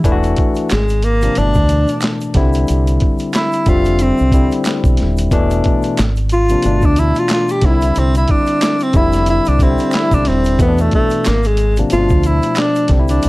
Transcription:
0.04 E1 E3 A3 D4 E4, kick, closed hi-hat, shaker
0.12 F#4
0.23 closed hi-hat, shaker
0.36 kick, closed hi-hat
0.55 closed hi-hat, shaker
0.70 G#1 G#3, finger snap, snare, clap, closed hi-hat, shaker
0.89 closed hi-hat, shaker
1.02 A#3, closed hi-hat, shaker
1.22 C3 F3 A#3 D4, closed hi-hat, shaker
1.35 G1 A2 E3 A3 D4, closed hi-hat, shaker
1.43 B2
1.54 D2, kick, shaker
1.69 closed hi-hat, shaker
1.88 closed hi-hat, shaker
2.01 finger snap, snare, clap, closed hi-hat, shaker
2.21 closed hi-hat, shaker
2.34 C2 D3 G3 C4 E4, kick, snare, closed hi-hat
2.53 closed hi-hat, shaker
2.68 C2, closed hi-hat, shaker
2.87 closed hi-hat, shaker
3.00 kick, closed hi-hat
3.18 closed hi-hat, shaker
3.33 E4, finger snap, snare, clap, closed hi-hat, shaker
3.52 closed hi-hat, shaker
3.66 F1 D3 G3 C4 F4 E5, kick, closed hi-hat, shaker
3.85 closed hi-hat, shaker
3.99 C4, closed hi-hat, shaker
4.18 C2, shaker
4.32 D3 G3 C4 E4, kick, closed hi-hat, shaker
4.51 closed hi-hat, shaker
4.64 finger snap, snare, clap, closed hi-hat, shaker
4.84 B1, kick, closed hi-hat, shaker
4.97 snare, closed hi-hat
5.02 D#1
5.17 closed hi-hat, shaker
5.31 E1 B2 E3 A3 D4, kick, closed hi-hat, shaker
5.50 closed hi-hat, shaker
5.64 kick, closed hi-hat
5.82 closed hi-hat, shaker
5.97 G#1, finger snap, snare, clap, closed hi-hat, shaker
6.16 closed hi-hat, shaker
6.29 F4, closed hi-hat, shaker
6.49 C3 F3 A#3 D4, closed hi-hat, shaker
6.62 G1 B2 E3 A3 D4, closed hi-hat, shaker
6.82 D2 D4, kick, shaker
6.96 E4, closed hi-hat, shaker
7.15 F4, closed hi-hat, shaker
7.28 finger snap, snare, clap, closed hi-hat, shaker
7.33 F4
7.48 G4, closed hi-hat, shaker
7.61 C2 D3 G3 C4 D#4 E4, kick, snare, closed hi-hat
7.71 E4
7.81 closed hi-hat, shaker
7.95 C2 C4, closed hi-hat, shaker
8.14 E4, closed hi-hat, shaker
8.28 D4, kick, closed hi-hat
8.46 closed hi-hat, shaker
8.61 finger snap, snare, clap, closed hi-hat, shaker
8.79 C4, closed hi-hat, shaker
8.93 F1 D3 G3 C4 E4, kick, closed hi-hat, shaker
9.12 snare, closed hi-hat, shaker
9.26 E4, closed hi-hat, shaker
9.45 C2 D4, closed hi-hat, shaker
9.59 D3 G3 C4 E4, kick, closed hi-hat, shaker
9.78 closed hi-hat, shaker
9.91 E4, finger snap, clap, closed hi-hat, shaker
9.95 snare
10.11 B1 D4, kick, closed hi-hat, shaker
10.25 D#1 C4, snare, closed hi-hat
10.44 closed hi-hat, shaker
10.59 E2 B2 E3 A3 B3 C4, kick, closed hi-hat, shaker
10.68 D4
10.78 A3, closed hi-hat, shaker
10.91 A3, kick, closed hi-hat
11.10 closed hi-hat, shaker
11.25 G#1 A#3, finger snap, snare, clap, closed hi-hat, shaker
11.43 G#3, closed hi-hat, shaker
11.57 closed hi-hat, shaker
11.76 C3 F3 A#3 D4, closed hi-hat, shaker
11.90 G1 B2 F3 A3 C4 F4, closed hi-hat, shaker
12.00 D4
12.09 D2, kick, shaker
12.23 E4, closed hi-hat, shaker
12.42 closed hi-hat, shaker
12.55 D4, finger snap, snare, clap, closed hi-hat, shaker
12.75 closed hi-hat, shaker
12.88 C2 D3 G3 C4, kick, snare, closed hi-hat
12.93 D4
12.99 E4
13.08 D4, closed hi-hat, shaker
13.22 C2, closed hi-hat, shaker

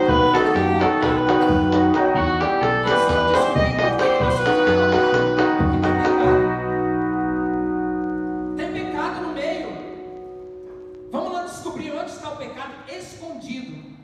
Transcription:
Already playing: D#3 F#3 C5
0.07 B1 B4, davul low
0.32 D#3 F#3 B3 D#4 F#4 A4, davul high
0.55 F#2 G4, davul high
0.79 D#3 F#3 B3 D#4 F#4 A4, davul high
0.93 davul high
1.01 B1 B4, davul high, davul low
1.09 A4
1.16 B4
1.27 D#3 F#3 B3 D#4 F#4, davul high
1.49 F#2, davul low
1.61 davul high
1.72 D#3 F#3 B3 D#4 F#4, davul high
1.94 D#3 F#3 B3 D#4 F#4, davul high
2.14 E2 F#4, davul low
2.40 E3 G3 B3 E4 G4, davul high
2.61 B1 A4, davul high
2.85 E3 G3 B4, davul high
2.89 B3 E4 G4
2.99 davul high
3.08 E2 B4, davul high, davul low
3.34 E3 G3 B3 E4 G4 C5, davul high
3.55 B1 D#5, davul low
3.68 davul high
3.79 E3 G3 B3 E4 D#5, davul high
3.83 G4
3.99 E3 G3 B3 E4 G4 C5, davul high
4.20 B1 B4, davul low
4.28 C5
4.37 B4
4.46 D#3 F#3 B3 D#4 F#4, davul high
4.56 davul high
4.67 F#2, davul high
4.92 D#3 F#3 B3 D#4 F#4, davul high
5.04 davul high
5.12 B1, davul high
5.28 davul high
5.37 D#3 F#3 B3 D#4 F#4, davul high
5.50 davul high
5.59 F#2, davul low
5.72 davul high
5.82 D#3 F#3 B3 D#4 F#4, davul high
5.95 davul high
6.03 D#3 F#3 B3 D#4 F#4, davul high
6.20 B1 F#3 B3
6.24 D#4 F#4, davul low

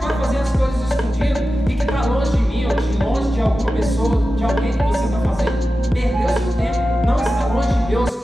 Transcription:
Already playing: A#1 G#3 C4 D#4 C5
0.01 shaker
0.10 cross-stick
0.24 low woodblock, shaker
0.46 shaker
0.54 A#1 C#4 C#5, kick
0.91 low woodblock, shaker
0.99 cross-stick
1.13 shaker
1.21 kick, low woodblock
1.35 low woodblock, shaker
1.67 kick
1.80 low woodblock, shaker
1.88 cross-stick
2.03 shaker
2.25 shaker
2.34 C5, kick
2.70 low woodblock, shaker
2.78 cross-stick
2.92 shaker
3.01 kick, low woodblock
3.15 shaker
3.46 kick
3.59 shaker
3.68 cross-stick
3.82 low woodblock, shaker
4.05 shaker
4.13 A#1 A#3 C4 F4, kick
4.49 low woodblock, shaker
4.57 cross-stick
4.72 shaker
4.80 A#5, kick, low woodblock
4.94 low woodblock, shaker
5.25 kick
5.39 low woodblock, shaker
5.47 cross-stick
5.61 shaker
5.84 shaker
5.92 kick
6.14 G#5
6.28 low woodblock, shaker
6.36 cross-stick
6.51 shaker
6.58 F5, kick
6.73 shaker
7.04 kick
7.17 G#5, shaker
7.26 cross-stick
7.40 low woodblock, shaker
7.48 F5
7.63 shaker
7.71 A#4, kick

